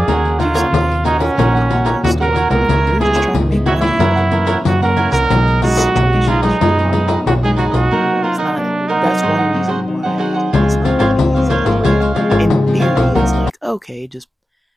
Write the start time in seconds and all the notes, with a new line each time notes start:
Already playing: G#4
0.07 D#2 D#3 A#3 C#4 D#4 F#4 A#4 C#5 F#5, pandeiro
0.25 pandeiro
0.39 D#4 F4 A#4 C#5 F#5, pandeiro
0.54 A#3 C#4 D#4 A#4 C#5 F#5, pandeiro
0.72 D#2 A#2, pandeiro
0.91 pandeiro
1.04 A#3 C#4 D#4 F#4 A#4 C#5 F#5, pandeiro
1.19 C#4 A#4 C#5 F#5, pandeiro
1.37 A#1 D#3 A#3 C#4 D#4 F#4 A#4 C#5 F#5, pandeiro
1.54 A#4 C#5 F#5, pandeiro
1.69 A#3 C#4 D#4 F#4 A#4 C#5 F#5, pandeiro
1.85 D#4 A#4 C#5 F#5, pandeiro
2.03 D#2 A#2 F#4, pandeiro
2.20 A#3 C#4 F#4 A#4 C#5 F#5, pandeiro
2.35 D#4 A#4 C#5 F#5, pandeiro
2.50 C2 G#3 B3 E4 A#4 C#5 F#5, pandeiro
2.68 C#2 C#3 E4 C#5 E5, pandeiro
2.87 pandeiro
3.00 G#3 B3 E4 G#4 B4 C#5 E5, pandeiro
3.16 E4 B4 C#5 E5, pandeiro
3.34 C#2 G#2, pandeiro
3.51 G#3 B3 E4, pandeiro
3.65 E4 F#4 B4 C#5 E5, pandeiro
3.80 E3 A#3 C#4 E4 B4 C#5 E5, pandeiro
3.99 F#2 E4 A#4 C#5 F#5, pandeiro
4.16 A#4 C#5 F#5, pandeiro
4.31 E3 A#3 C#4 E4 A#4 C#5 F#5, pandeiro
4.46 E4 A#4 C#5 F#5, pandeiro
4.65 F#2 C#3 F#4, pandeiro
4.82 E3 A#3 C#4 A#4 C#5 F#5, pandeiro
4.96 E4 A#4 C#5 F#5, pandeiro
5.12 C2 A#4 C#5 F#5, pandeiro
5.30 B1 B2 F#3 G#3 D#4 G#4 D#5, pandeiro
5.48 pandeiro
5.62 F#3 G#3 D#4 F#4 G#4 B4 D#5, pandeiro
5.77 D#4 G#4 B4 D#5, pandeiro
5.96 B1 F#2, pandeiro
6.13 F#3 G#3 D#4, pandeiro
6.27 D#4 F4 G#4 B4 D#5, pandeiro
6.42 F#3 G#3 D#4 G#4 B4 D#5, pandeiro
6.61 F#2 B2 F#3 G#3 D#4 G#4 B4 D#5, pandeiro
6.78 G#4 B4 D#5, pandeiro
6.92 F#3 G#3 D#4 G#4 B4 D#5, pandeiro
7.07 D#4 G#4 B4 D#5, pandeiro
7.26 B1 F#2 F#4, pandeiro
7.43 F#3 G#3 D#4 G#4 B4 D#5, pandeiro
7.56 D#4 F#4 G#4 B4 D#5, pandeiro
7.71 B1 F#4 G#4 B4 D#5, pandeiro
7.91 C3 F#3 A#3 D#4 A#4 C5 F#5
8.23 D#4 F4 A#4 C5 F#5
8.38 D#4 A#4 C5 F#5
8.56 C3 F#3 A#3 D4
8.88 D#4 A#4 C5 F#5
9.04 F#3 C4 D#4 A#4 C5 F#5
9.22 G#2 F#4 G#4 C5 F#5
9.39 G#4 C5 F#5
9.53 F#3 C4 D#4 F#4 G#4 C5 F#5
9.68 F#4 G#4 C5 F#5
9.88 D#3
10.03 F#3 C4 D#4 G#4 C5 F#5
10.18 F#4 G#4 C5 F#5
10.34 G#4 C5 F#5
10.53 C#2 C#3 F3 G#3 C4 F4 C5 C#5 F5, pandeiro
10.71 pandeiro
10.85 F3 G#3 C4 F4 C5 C#5 F5, pandeiro
10.99 G#1 F4 C5 C#5 F5, pandeiro
11.18 C#2 G#2, pandeiro
11.35 F3 G#3 C4 C5 C#5 F5, pandeiro
11.49 A#3 F4 C5 C#5 F5, pandeiro
11.65 G#1 F3 G#3 C4 C5 C#5 F5, pandeiro
11.83 C#2 C#3 F3 G#3 C4 F4 C5 C#5 F5, pandeiro
12.00 C5 C#5 F5, pandeiro
12.15 F3 G#3 C4 F4 C5 C#5 F5, pandeiro
12.30 G#1 F4 C5 C#5 F5, pandeiro
12.50 G#2 C#3, pandeiro
12.66 F3 G#3 C4, pandeiro
12.80 C4 F4 C5 C#5 F5, pandeiro
12.95 B1 C5 C#5 F5, pandeiro
13.14 C2 C3 F#3 A#3 D#4 F#4 A#4 C5 D#5, pandeiro
13.33 pandeiro
13.45 F#3 A#3 D#4 F#4 A#4 C5, pandeiro